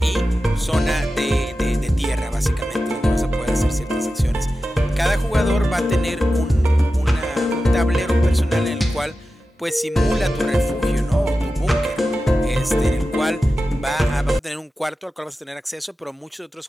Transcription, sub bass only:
0, 0, Header, 1, 2, 480
1, 0, Start_track
1, 0, Key_signature, -1, "major"
1, 0, Tempo, 576923
1, 608, Time_signature, 4, 2, 24, 8
1, 11973, End_track
2, 0, Start_track
2, 0, Title_t, "Sub bass"
2, 0, Program_c, 0, 38
2, 13, Note_on_c, 0, 36, 92
2, 99, Note_off_c, 0, 36, 0
2, 128, Note_on_c, 0, 34, 102
2, 307, Note_off_c, 0, 34, 0
2, 368, Note_on_c, 0, 28, 88
2, 547, Note_off_c, 0, 28, 0
2, 609, Note_on_c, 0, 29, 114
2, 881, Note_off_c, 0, 29, 0
2, 1328, Note_on_c, 0, 31, 93
2, 1507, Note_off_c, 0, 31, 0
2, 1570, Note_on_c, 0, 33, 99
2, 1841, Note_off_c, 0, 33, 0
2, 1932, Note_on_c, 0, 31, 93
2, 2111, Note_off_c, 0, 31, 0
2, 2529, Note_on_c, 0, 29, 117
2, 2800, Note_off_c, 0, 29, 0
2, 2892, Note_on_c, 0, 31, 86
2, 3157, Note_off_c, 0, 31, 0
2, 3489, Note_on_c, 0, 29, 107
2, 3760, Note_off_c, 0, 29, 0
2, 3965, Note_on_c, 0, 31, 102
2, 4207, Note_on_c, 0, 29, 89
2, 4219, Note_off_c, 0, 31, 0
2, 4386, Note_off_c, 0, 29, 0
2, 4447, Note_on_c, 0, 34, 114
2, 4719, Note_off_c, 0, 34, 0
2, 5167, Note_on_c, 0, 36, 87
2, 5346, Note_off_c, 0, 36, 0
2, 5408, Note_on_c, 0, 38, 100
2, 5680, Note_off_c, 0, 38, 0
2, 5771, Note_on_c, 0, 36, 93
2, 5950, Note_off_c, 0, 36, 0
2, 6368, Note_on_c, 0, 36, 122
2, 6640, Note_off_c, 0, 36, 0
2, 6733, Note_on_c, 0, 38, 89
2, 6997, Note_off_c, 0, 38, 0
2, 8288, Note_on_c, 0, 29, 111
2, 8560, Note_off_c, 0, 29, 0
2, 9008, Note_on_c, 0, 31, 93
2, 9187, Note_off_c, 0, 31, 0
2, 9250, Note_on_c, 0, 33, 103
2, 9521, Note_off_c, 0, 33, 0
2, 9613, Note_on_c, 0, 31, 87
2, 9792, Note_off_c, 0, 31, 0
2, 10209, Note_on_c, 0, 29, 115
2, 10480, Note_off_c, 0, 29, 0
2, 10573, Note_on_c, 0, 31, 87
2, 10837, Note_off_c, 0, 31, 0
2, 11170, Note_on_c, 0, 29, 111
2, 11441, Note_off_c, 0, 29, 0
2, 11646, Note_on_c, 0, 31, 100
2, 11889, Note_on_c, 0, 29, 91
2, 11901, Note_off_c, 0, 31, 0
2, 11973, Note_off_c, 0, 29, 0
2, 11973, End_track
0, 0, End_of_file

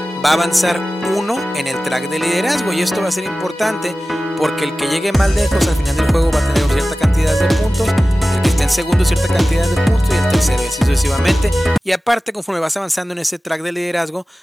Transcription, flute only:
0, 0, Header, 1, 2, 480
1, 0, Start_track
1, 0, Key_signature, 4, "minor"
1, 0, Tempo, 472441
1, 1387, Time_signature, 4, 2, 24, 8
1, 11964, End_track
2, 0, Start_track
2, 0, Title_t, "Flute"
2, 0, Program_c, 0, 73
2, 5468, Note_on_c, 0, 73, 90
2, 5553, Note_off_c, 0, 73, 0
2, 5602, Note_on_c, 0, 73, 75
2, 5669, Note_off_c, 0, 73, 0
2, 6800, Note_on_c, 0, 68, 86
2, 6869, Note_off_c, 0, 68, 0
2, 6907, Note_on_c, 0, 68, 79
2, 6993, Note_off_c, 0, 68, 0
2, 7387, Note_on_c, 0, 73, 99
2, 7760, Note_off_c, 0, 73, 0
2, 9308, Note_on_c, 0, 73, 90
2, 9393, Note_off_c, 0, 73, 0
2, 9441, Note_on_c, 0, 73, 70
2, 9509, Note_off_c, 0, 73, 0
2, 9788, Note_on_c, 0, 71, 92
2, 9873, Note_off_c, 0, 71, 0
2, 9922, Note_on_c, 0, 71, 79
2, 9990, Note_off_c, 0, 71, 0
2, 10401, Note_on_c, 0, 75, 93
2, 10469, Note_off_c, 0, 75, 0
2, 10509, Note_on_c, 0, 75, 80
2, 10594, Note_off_c, 0, 75, 0
2, 11707, Note_on_c, 0, 71, 91
2, 11964, Note_off_c, 0, 71, 0
2, 11964, End_track
0, 0, End_of_file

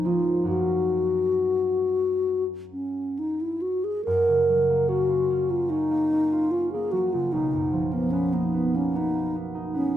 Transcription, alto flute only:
0, 0, Header, 1, 2, 480
1, 0, Start_track
1, 0, Key_signature, 6, "major"
1, 0, Tempo, 890208
1, 264, Time_signature, 4, 2, 24, 8
1, 2185, Tempo, 820793
1, 3625, Tempo, 805369
1, 5684, End_track
2, 0, Start_track
2, 0, Title_t, "Alto flute"
2, 0, Program_c, 0, 73
2, 33, Note_on_c, 0, 65, 42
2, 258, Note_off_c, 0, 65, 0
2, 261, Note_on_c, 0, 66, 41
2, 1315, Note_off_c, 0, 66, 0
2, 1470, Note_on_c, 0, 61, 39
2, 1719, Note_on_c, 0, 63, 43
2, 1727, Note_off_c, 0, 61, 0
2, 1839, Note_on_c, 0, 64, 39
2, 1847, Note_off_c, 0, 63, 0
2, 1950, Note_on_c, 0, 66, 40
2, 1958, Note_off_c, 0, 64, 0
2, 2071, Note_on_c, 0, 68, 39
2, 2079, Note_off_c, 0, 66, 0
2, 2179, Note_off_c, 0, 68, 0
2, 2182, Note_on_c, 0, 70, 55
2, 2674, Note_on_c, 0, 66, 53
2, 2682, Note_off_c, 0, 70, 0
2, 3032, Note_on_c, 0, 65, 51
2, 3041, Note_off_c, 0, 66, 0
2, 3146, Note_on_c, 0, 63, 63
2, 3155, Note_off_c, 0, 65, 0
2, 3623, Note_on_c, 0, 65, 51
2, 3632, Note_off_c, 0, 63, 0
2, 3744, Note_off_c, 0, 65, 0
2, 3748, Note_on_c, 0, 68, 51
2, 3864, Note_on_c, 0, 66, 55
2, 3873, Note_off_c, 0, 68, 0
2, 3990, Note_on_c, 0, 65, 53
2, 3999, Note_off_c, 0, 66, 0
2, 4108, Note_on_c, 0, 63, 57
2, 4117, Note_off_c, 0, 65, 0
2, 4469, Note_on_c, 0, 59, 48
2, 4478, Note_off_c, 0, 63, 0
2, 4575, Note_on_c, 0, 61, 53
2, 4584, Note_off_c, 0, 59, 0
2, 4710, Note_on_c, 0, 58, 46
2, 4719, Note_off_c, 0, 61, 0
2, 4832, Note_on_c, 0, 59, 50
2, 4841, Note_off_c, 0, 58, 0
2, 4963, Note_on_c, 0, 61, 48
2, 4972, Note_off_c, 0, 59, 0
2, 5085, Note_on_c, 0, 63, 50
2, 5094, Note_off_c, 0, 61, 0
2, 5316, Note_off_c, 0, 63, 0
2, 5553, Note_on_c, 0, 61, 53
2, 5684, Note_off_c, 0, 61, 0
2, 5684, End_track
0, 0, End_of_file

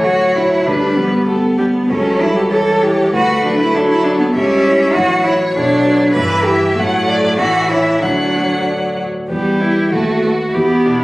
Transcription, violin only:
0, 0, Header, 1, 2, 480
1, 0, Start_track
1, 0, Key_signature, 2, "major"
1, 0, Tempo, 617284
1, 517, Time_signature, 2, 2, 24, 8
1, 2435, Tempo, 606061
1, 5315, Tempo, 628272
1, 8572, End_track
2, 0, Start_track
2, 0, Title_t, "Violin"
2, 0, Program_c, 0, 40
2, 0, Note_on_c, 0, 73, 51
2, 503, Note_off_c, 0, 73, 0
2, 520, Note_on_c, 0, 71, 51
2, 978, Note_off_c, 0, 71, 0
2, 983, Note_on_c, 0, 69, 42
2, 1223, Note_off_c, 0, 69, 0
2, 1230, Note_on_c, 0, 67, 42
2, 1292, Note_off_c, 0, 67, 0
2, 1471, Note_on_c, 0, 69, 50
2, 1940, Note_on_c, 0, 73, 53
2, 1951, Note_off_c, 0, 69, 0
2, 2427, Note_off_c, 0, 73, 0
2, 2442, Note_on_c, 0, 71, 56
2, 2919, Note_on_c, 0, 69, 53
2, 2931, Note_off_c, 0, 71, 0
2, 3393, Note_off_c, 0, 69, 0
2, 3401, Note_on_c, 0, 76, 67
2, 3875, Note_on_c, 0, 73, 71
2, 3887, Note_off_c, 0, 76, 0
2, 4833, Note_off_c, 0, 73, 0
2, 4838, Note_on_c, 0, 76, 69
2, 5330, Note_on_c, 0, 78, 70
2, 5341, Note_off_c, 0, 76, 0
2, 5555, Note_on_c, 0, 74, 65
2, 5567, Note_off_c, 0, 78, 0
2, 5784, Note_off_c, 0, 74, 0
2, 5789, Note_on_c, 0, 76, 60
2, 6278, Note_on_c, 0, 78, 54
2, 6290, Note_off_c, 0, 76, 0
2, 7009, Note_off_c, 0, 78, 0
2, 7252, Note_on_c, 0, 67, 46
2, 7726, Note_on_c, 0, 66, 44
2, 7737, Note_off_c, 0, 67, 0
2, 8194, Note_off_c, 0, 66, 0
2, 8199, Note_on_c, 0, 64, 47
2, 8572, Note_off_c, 0, 64, 0
2, 8572, End_track
0, 0, End_of_file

